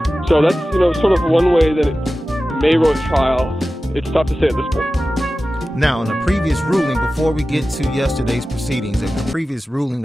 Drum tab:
HH |x-x-x-x-x-x-x-|x-x-x-x-------|x-x-x-x-x-x-x-|x-x-x-x-x-x-x-|
SD |----o---------|----o-o----oo-|----o---------|--o-o---------|
T1 |--------------|--------o-----|--------------|--------------|
T2 |--------------|----------o---|--------------|--------------|
FT |--------------|-------------o|--------------|--------------|
BD |o-o-------o---|o-o------o----|o-o-------o---|o-o-------o---|

HH |x-x-x-x-x-x-x-|x-x-x-x-x-x---|
SD |--o-o---o---o-|----o-o---oooo|
T1 |--------------|--------------|
T2 |--------------|--------------|
FT |--------------|--------------|
BD |o-o-------o---|o-o-------o---|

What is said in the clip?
So that's you know sort of one way that it may at trial. It's tough to say at this point. Now, in a previous ruling, before we get to yesterday's proceedings, in a previous ruling,